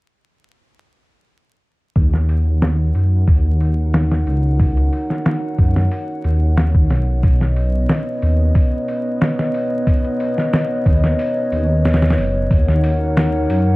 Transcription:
1.96 D#2 D#4 A#4 C#5 F#5, kick, open hi-hat
2.14 snare
2.29 open hi-hat
2.62 snare, open hi-hat
2.95 F#2, open hi-hat
3.28 D#2, kick, open hi-hat
3.60 open hi-hat
3.94 snare, open hi-hat
4.11 snare
4.27 C#2, open hi-hat
4.59 kick, open hi-hat
4.77 closed hi-hat
4.93 open hi-hat
5.10 snare
5.26 snare, open hi-hat
5.58 F#2, kick, open hi-hat
5.76 snare
5.91 open hi-hat
6.24 D#2, open hi-hat
6.57 snare, open hi-hat
6.75 kick
6.90 B1, snare, open hi-hat
7.23 B3 B4 D#5, kick, open hi-hat
7.41 snare
7.56 open hi-hat
7.89 snare, open hi-hat
8.22 D#2, open hi-hat
8.55 kick, open hi-hat
8.88 open hi-hat
9.21 snare, open hi-hat
9.39 snare
9.54 open hi-hat
9.87 kick, open hi-hat
10.04 closed hi-hat
10.20 open hi-hat
10.38 snare
10.53 snare, open hi-hat
10.86 D#2, kick, open hi-hat
11.04 snare
11.19 open hi-hat
11.52 D#2, open hi-hat
11.85 snare, open hi-hat
11.94 snare, open hi-hat
12.02 snare, open hi-hat
12.10 snare, open hi-hat
12.18 F#1, open hi-hat
12.51 D#2 D#4 A#4 F#5, kick, open hi-hat
12.68 snare
12.84 open hi-hat
13.17 snare, open hi-hat
13.50 F#2, open hi-hat

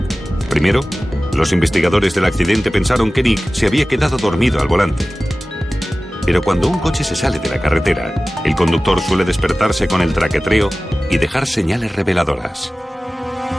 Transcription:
Already playing: F3 A#5
0.00 F1
0.06 G#3 D#4 G4
0.10 A#4, kick, snare, closed hi-hat
0.21 D#4
0.26 closed hi-hat
0.31 D#1
0.41 G4, finger snap, kick, closed hi-hat
0.43 finger snap
0.46 finger snap
0.49 E3, finger snap
0.51 finger snap, closed hi-hat
0.54 finger snap
0.56 finger snap
0.59 B4, finger snap
0.71 C#2 D#4, finger snap, kick
0.80 F#4, closed hi-hat
0.88 C#4 F#4 B4, snare, closed hi-hat
1.02 kick
1.12 C#2 B4, finger snap
1.23 D#4
1.33 A#1 D#3, kick, closed hi-hat
1.43 G#4
1.63 A#1 C5, kick
1.70 D#4 G#4 A#5, snare, closed hi-hat
1.84 closed hi-hat
1.94 G#1 G#4, kick
2.04 closed hi-hat
2.14 F#3 B4, closed hi-hat
2.25 D#4, kick
2.35 G#1 B3
2.45 G#4, finger snap, closed hi-hat
2.55 kick, snare, closed hi-hat
2.65 B4
2.76 G#1 D#4
2.86 finger snap, kick
2.92 F1 F3 G4, finger snap, closed hi-hat
2.99 finger snap
3.16 A#4, finger snap, kick
3.26 F1 D#4
3.32 G#3 G4
3.37 snare, closed hi-hat
3.47 G4, kick, closed hi-hat
3.57 D#1
3.67 A#4, finger snap, closed hi-hat
3.78 E3 D#4, kick, closed hi-hat
3.98 C#2 F#4
4.03 finger snap
4.08 kick, closed hi-hat
4.14 C#4 F#4 B4
4.18 B4, snare, closed hi-hat
4.29 D#4
4.39 C#2, kick
4.46 F#4, kick
4.52 kick
4.59 A#1 D#3, closed hi-hat
4.69 C5, kick
4.80 D#4, finger snap
4.90 A#1
4.96 G#4 A#4
5.00 G#4, kick, snare, closed hi-hat
5.10 closed hi-hat
5.15 closed hi-hat
5.20 G#1 C5, closed hi-hat
5.26 closed hi-hat
5.31 D#4, finger snap, kick, closed hi-hat
5.41 F#3, closed hi-hat
5.51 G#4
5.61 kick
5.71 G#1 A#4, finger snap, closed hi-hat
5.78 B3
5.82 F#4, snare, closed hi-hat
5.92 kick, closed hi-hat
6.02 G#4
6.12 D#4
6.22 F1 F3 C5 D#6, closed hi-hat
6.33 D#4, kick
6.43 G4 A#4, finger snap
6.53 F1 G#3 G4
6.59 C4
6.63 F5, kick, snare, closed hi-hat
6.74 closed hi-hat, cowbell
6.84 D#1 D#4
6.94 A#4, finger snap, kick, closed hi-hat
7.04 E3 F#4 E5, closed hi-hat
7.25 C#2 B4, finger snap, kick
7.35 D#4, closed hi-hat
7.40 C#4 F#4
7.45 B4 D#5, snare, closed hi-hat
7.55 F#4, kick
7.65 C#2, finger snap
7.86 A#1 D#3 D#4 F5, kick, closed hi-hat
7.96 C5
8.06 G#4
8.16 A#1, kick
8.23 G#4 A#4 G5
8.27 snare, closed hi-hat
8.37 D#4, closed hi-hat, cowbell
8.47 G#1 C5, kick
8.57 G#4, finger snap, closed hi-hat
8.67 F#3 G#5, closed hi-hat, cowbell
8.78 kick
8.88 G#1 D#4, cowbell
8.98 B4, finger snap, closed hi-hat
9.01 B3, closed hi-hat
9.05 G#4, kick, snare, closed hi-hat
9.08 closed hi-hat
9.12 closed hi-hat
9.15 closed hi-hat
9.29 G#1
9.39 D#4, finger snap, kick
9.49 F1 F3 A#4 C5, closed hi-hat
9.59 G4
9.69 D#4, finger snap, kick
9.80 F1
9.86 G#3 G4
9.90 D#4, snare, closed hi-hat
10.00 A#4, kick, closed hi-hat, cowbell
10.10 D#1 G4
10.21 finger snap, closed hi-hat
10.31 E3 D#5, kick, closed hi-hat
10.41 D#4
10.51 C#2 F#4 B4, finger snap
10.61 C#4 F#4 C#5, kick, closed hi-hat
10.68 B4, snare, closed hi-hat
10.92 C#2 D#4 C5, finger snap, kick
11.02 B4
11.12 A#1 D#3 G#4, closed hi-hat
11.22 closed hi-hat

